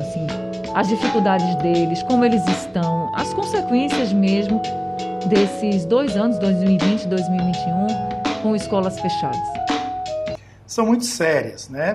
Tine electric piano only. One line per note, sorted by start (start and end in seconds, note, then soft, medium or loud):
0.00 0.29 F#3 medium
0.00 0.30 E4 medium
0.00 0.31 G#4 medium
0.00 0.31 A4 medium
0.00 0.31 B4 medium
0.00 0.31 C#5 medium
0.28 0.79 B2 medium
0.28 0.79 F#3 medium
0.28 0.80 E4 medium
0.28 0.80 G#4 medium
0.28 0.81 A4 medium
0.33 0.81 C#5 medium
0.86 1.32 B2 medium
0.86 1.32 F#3 medium
0.86 1.32 E4 medium
0.86 1.33 G#4 medium
0.86 1.34 A4 medium
0.91 1.34 B4 medium
1.36 2.68 B2 medium
1.36 2.68 F#3 medium
1.36 2.69 E4 medium
1.36 2.69 G#4 medium
1.36 2.70 A4 medium
1.41 2.70 B4 medium
3.16 3.67 F#3 medium
3.16 3.68 E4 medium
3.16 3.69 F#4 medium
3.16 3.69 A4 medium
3.21 3.70 B4 medium
3.75 4.21 F#3 medium
3.75 4.21 E4 medium
3.75 4.22 G#4 medium
3.75 4.22 A4 medium
3.80 4.23 B4 medium
4.25 4.92 F#3 medium
4.25 4.92 E4 medium
4.25 4.93 G#4 medium
4.25 4.93 A4 medium
4.30 4.37 A#4 medium
4.36 4.97 B4 medium
4.97 5.97 F#3 medium
4.97 5.97 E4 medium
4.97 5.98 G#4 medium
4.97 5.98 A4 medium
5.02 5.99 B4 medium
6.06 7.18 G#3 medium
6.06 7.19 G#4 medium
6.06 6.16 A#4 medium
6.06 7.20 D#5 medium
6.11 7.20 F#5 medium
6.15 7.23 B4 medium
7.37 7.83 G#3 medium
7.37 7.83 G#4 medium
7.37 7.84 B4 medium
7.37 7.84 D#5 medium
7.42 7.85 G#5 medium
7.87 8.60 G#3 medium
7.87 8.60 G#4 medium
7.87 8.61 B4 medium
7.91 8.62 F#5 medium
7.91 8.62 G#5 medium
8.59 9.91 E3 medium
8.59 9.92 E4 medium
8.59 9.92 G#4 medium
8.59 9.93 E5 medium
8.64 8.71 F5 medium
8.71 9.97 F#5 medium
10.27 10.35 E3 medium
10.27 10.35 E4 medium
10.27 10.35 G#4 medium
10.27 10.35 D#5 medium
10.31 10.35 F#5 medium